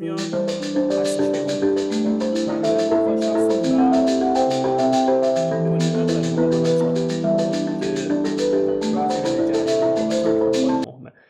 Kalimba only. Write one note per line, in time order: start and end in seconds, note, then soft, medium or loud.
0.33 0.62 G3 medium
0.48 0.91 B4 medium
0.76 1.05 D4 medium
0.90 1.33 D5 medium
1.19 1.48 D4 medium
1.19 1.61 G4 medium
1.33 1.75 B4 medium
1.62 1.91 D4 medium
1.62 2.05 G4 medium
1.76 2.20 B4 medium
2.06 2.35 A3 medium
2.21 2.64 C5 medium
2.49 2.78 E4 medium
2.63 3.06 E5 medium
2.91 3.21 E4 medium
2.91 3.34 A4 medium
3.06 3.49 C5 medium
3.35 3.64 E4 medium
3.35 3.78 A4 medium
3.50 3.93 C5 medium
3.78 4.07 C4 medium
3.92 4.35 E5 medium
4.21 4.50 G4 medium
4.35 4.79 G5 medium
4.64 4.93 G4 medium
4.64 5.07 C5 medium
4.79 5.21 E5 medium
5.08 5.36 G4 medium
5.08 5.51 C5 medium
5.22 5.65 E5 medium
5.51 5.80 E3 medium
5.65 6.08 G4 medium
5.95 6.23 B3 medium
6.09 6.52 B4 medium
6.38 6.66 B3 medium
6.38 6.79 E4 medium
6.52 6.95 G4 medium
6.81 7.09 B3 medium
6.81 7.24 E4 medium
6.96 7.38 G4 medium
7.24 7.52 G3 medium
7.39 7.81 B4 medium
7.67 7.96 D4 medium
7.81 8.24 G4 medium
8.10 8.39 D4 medium
8.24 8.67 A4 medium
8.53 8.82 D4 medium
8.53 8.96 G4 medium
8.68 9.11 B4 medium
8.96 9.25 A3 medium
9.10 9.24 C5 medium
9.25 9.68 C5 medium
9.39 9.68 E4 medium
9.55 9.97 A4 medium
9.82 10.11 E4 medium
9.97 10.40 B4 medium
10.26 10.54 E4 medium
10.26 10.69 A4 medium
10.41 10.84 C5 medium
10.69 10.84 C4 medium